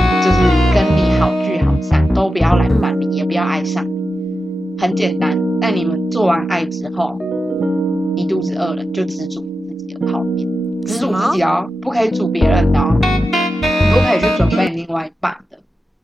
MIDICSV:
0, 0, Header, 1, 4, 480
1, 0, Start_track
1, 0, Key_signature, 6, "major"
1, 0, Tempo, 600000
1, 326, Time_signature, 4, 2, 24, 8
1, 11738, End_track
2, 0, Start_track
2, 0, Title_t, "Tenor saxophone"
2, 0, Program_c, 0, 66
2, 0, Note_on_c, 0, 66, 103
2, 338, Note_on_c, 0, 65, 101
2, 350, Note_off_c, 0, 66, 0
2, 576, Note_on_c, 0, 63, 88
2, 588, Note_off_c, 0, 65, 0
2, 1291, Note_off_c, 0, 63, 0
2, 10422, Note_on_c, 0, 66, 114
2, 10526, Note_off_c, 0, 66, 0
2, 10662, Note_on_c, 0, 65, 102
2, 10767, Note_off_c, 0, 65, 0
2, 10902, Note_on_c, 0, 63, 111
2, 11341, Note_off_c, 0, 63, 0
2, 11381, Note_on_c, 0, 63, 98
2, 11486, Note_off_c, 0, 63, 0
2, 11621, Note_on_c, 0, 59, 89
2, 11738, Note_off_c, 0, 59, 0
2, 11738, End_track
3, 0, Start_track
3, 0, Title_t, "Tine electric piano"
3, 0, Program_c, 1, 4
3, 0, Control_c, 1, 64, 127
3, 0, Note_on_c, 1, 54, 99
3, 0, Note_on_c, 1, 61, 90
3, 0, Note_on_c, 1, 63, 86
3, 0, Note_on_c, 1, 70, 106
3, 88, Note_off_c, 1, 54, 0
3, 88, Note_on_c, 1, 54, 82
3, 92, Note_off_c, 1, 61, 0
3, 92, Note_on_c, 1, 61, 69
3, 95, Note_off_c, 1, 63, 0
3, 95, Note_on_c, 1, 63, 69
3, 98, Note_off_c, 1, 70, 0
3, 98, Note_on_c, 1, 70, 82
3, 269, Note_off_c, 1, 54, 0
3, 271, Note_off_c, 1, 61, 0
3, 272, Note_off_c, 1, 63, 0
3, 274, Note_off_c, 1, 70, 0
3, 328, Note_on_c, 1, 54, 81
3, 331, Note_on_c, 1, 59, 67
3, 335, Control_c, 1, 64, 0
3, 335, Note_on_c, 1, 63, 72
3, 337, Note_on_c, 1, 70, 92
3, 467, Control_c, 1, 64, 127
3, 997, Note_off_c, 1, 54, 0
3, 998, Note_off_c, 1, 59, 0
3, 1000, Note_off_c, 1, 63, 0
3, 1001, Note_off_c, 1, 70, 0
3, 2007, Note_on_c, 1, 54, 94
3, 2011, Note_on_c, 1, 59, 84
3, 2014, Note_on_c, 1, 63, 77
3, 2017, Note_on_c, 1, 70, 100
3, 2189, Note_off_c, 1, 54, 0
3, 2190, Note_off_c, 1, 59, 0
3, 2192, Note_off_c, 1, 63, 0
3, 2194, Note_off_c, 1, 70, 0
3, 2244, Note_on_c, 1, 54, 75
3, 2250, Note_on_c, 1, 61, 68
3, 2256, Control_c, 1, 64, 0
3, 2257, Note_on_c, 1, 63, 68
3, 2264, Note_on_c, 1, 70, 85
3, 2379, Control_c, 1, 64, 127
3, 3892, Note_off_c, 1, 54, 0
3, 3896, Note_off_c, 1, 61, 0
3, 3899, Note_off_c, 1, 63, 0
3, 3903, Note_off_c, 1, 70, 0
3, 3927, Note_on_c, 1, 54, 59
3, 3930, Note_on_c, 1, 61, 52
3, 3934, Note_on_c, 1, 63, 52
3, 3937, Note_on_c, 1, 70, 65
3, 4149, Note_off_c, 1, 54, 0
3, 4158, Note_on_c, 1, 54, 79
3, 4162, Note_off_c, 1, 63, 0
3, 4166, Note_on_c, 1, 59, 70
3, 4168, Note_off_c, 1, 61, 0
3, 4169, Note_off_c, 1, 70, 0
3, 4172, Note_on_c, 1, 63, 70
3, 4174, Control_c, 1, 64, 0
3, 4178, Note_on_c, 1, 70, 82
3, 4322, Control_c, 1, 64, 127
3, 5580, Note_off_c, 1, 63, 0
3, 5583, Note_off_c, 1, 70, 0
3, 5761, Note_on_c, 1, 75, 66
3, 5765, Note_on_c, 1, 66, 57
3, 5844, Note_off_c, 1, 75, 0
3, 5846, Note_off_c, 1, 66, 0
3, 5852, Note_on_c, 1, 71, 66
3, 5856, Note_on_c, 1, 63, 58
3, 5991, Note_off_c, 1, 71, 0
3, 5993, Note_off_c, 1, 63, 0
3, 6002, Note_on_c, 1, 70, 64
3, 6006, Note_on_c, 1, 61, 51
3, 6050, Note_off_c, 1, 54, 0
3, 6054, Note_off_c, 1, 59, 0
3, 6079, Note_off_c, 1, 61, 0
3, 6082, Note_on_c, 1, 54, 81
3, 6089, Note_on_c, 1, 61, 68
3, 6092, Note_off_c, 1, 70, 0
3, 6094, Note_on_c, 1, 63, 70
3, 6095, Control_c, 1, 64, 0
3, 6101, Note_on_c, 1, 70, 82
3, 6216, Control_c, 1, 64, 127
3, 7972, Note_off_c, 1, 54, 0
3, 7975, Note_off_c, 1, 61, 0
3, 7978, Note_off_c, 1, 63, 0
3, 7981, Note_off_c, 1, 70, 0
3, 8003, Note_on_c, 1, 54, 74
3, 8009, Note_on_c, 1, 59, 70
3, 8015, Note_on_c, 1, 63, 70
3, 8016, Control_c, 1, 64, 0
3, 8021, Note_on_c, 1, 70, 85
3, 8152, Control_c, 1, 64, 127
3, 9652, Note_off_c, 1, 54, 0
3, 9655, Note_off_c, 1, 59, 0
3, 9658, Note_off_c, 1, 63, 0
3, 9661, Note_off_c, 1, 70, 0
3, 9684, Note_on_c, 1, 54, 58
3, 9687, Note_on_c, 1, 59, 50
3, 9692, Note_on_c, 1, 63, 53
3, 9694, Note_on_c, 1, 71, 62
3, 9916, Note_off_c, 1, 54, 0
3, 9923, Note_off_c, 1, 63, 0
3, 9926, Note_off_c, 1, 59, 0
3, 9926, Note_on_c, 1, 54, 91
3, 9929, Note_on_c, 1, 58, 93
3, 9930, Note_off_c, 1, 71, 0
3, 9930, Note_on_c, 1, 61, 86
3, 9933, Note_on_c, 1, 63, 88
3, 9935, Note_on_c, 1, 70, 102
3, 9937, Control_c, 1, 64, 0
3, 10083, Control_c, 1, 64, 127
3, 10596, Note_off_c, 1, 54, 0
3, 10597, Note_off_c, 1, 58, 0
3, 10598, Note_off_c, 1, 61, 0
3, 10599, Note_off_c, 1, 63, 0
3, 10600, Note_off_c, 1, 70, 0
3, 11606, Note_on_c, 1, 54, 72
3, 11609, Note_on_c, 1, 58, 71
3, 11611, Note_on_c, 1, 61, 70
3, 11613, Note_on_c, 1, 63, 74
3, 11615, Note_on_c, 1, 70, 85
3, 11738, Note_off_c, 1, 54, 0
3, 11738, Note_off_c, 1, 58, 0
3, 11738, Note_off_c, 1, 61, 0
3, 11738, Note_off_c, 1, 63, 0
3, 11738, Note_off_c, 1, 70, 0
3, 11738, End_track
4, 0, Start_track
4, 0, Title_t, "Analog synth bass"
4, 0, Program_c, 2, 38
4, 237, Note_on_c, 2, 30, 88
4, 307, Note_off_c, 2, 30, 0
4, 327, Note_on_c, 2, 35, 119
4, 632, Note_off_c, 2, 35, 0
4, 716, Note_on_c, 2, 39, 95
4, 787, Note_off_c, 2, 39, 0
4, 808, Note_on_c, 2, 35, 89
4, 995, Note_off_c, 2, 35, 0
4, 1289, Note_on_c, 2, 37, 85
4, 1405, Note_off_c, 2, 37, 0
4, 1527, Note_on_c, 2, 39, 102
4, 1643, Note_off_c, 2, 39, 0
4, 1678, Note_on_c, 2, 35, 100
4, 1747, Note_off_c, 2, 35, 0
4, 1919, Note_on_c, 2, 34, 89
4, 1988, Note_off_c, 2, 34, 0
4, 2007, Note_on_c, 2, 35, 87
4, 2123, Note_off_c, 2, 35, 0
4, 2157, Note_on_c, 2, 37, 89
4, 2227, Note_off_c, 2, 37, 0
4, 9927, Note_on_c, 2, 30, 116
4, 10232, Note_off_c, 2, 30, 0
4, 10316, Note_on_c, 2, 34, 85
4, 10386, Note_off_c, 2, 34, 0
4, 10403, Note_on_c, 2, 32, 94
4, 10592, Note_off_c, 2, 32, 0
4, 10886, Note_on_c, 2, 30, 48
4, 10946, Note_off_c, 2, 30, 0
4, 11036, Note_on_c, 2, 30, 92
4, 11224, Note_off_c, 2, 30, 0
4, 11368, Note_on_c, 2, 34, 50
4, 11427, Note_off_c, 2, 34, 0
4, 11517, Note_on_c, 2, 34, 95
4, 11587, Note_off_c, 2, 34, 0
4, 11738, End_track
0, 0, End_of_file